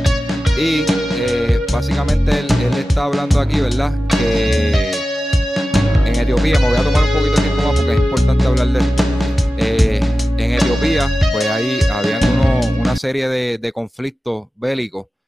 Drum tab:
HH |x-x-x-x-x-x-x-x-|x-x-x-x-x-x-x-x-|x-x-x-x-x-x-x-x-|x-x-x-x-x-x-x-x-|
SD |-o--oo---o-ooo-o|-o--oo-----oo--o|-o--oo---o-ooo-o|-o--oo-----oo--o|
BD |o-o----o------o-|o------o--o--o--|o-o----o------o-|o------o--o--o--|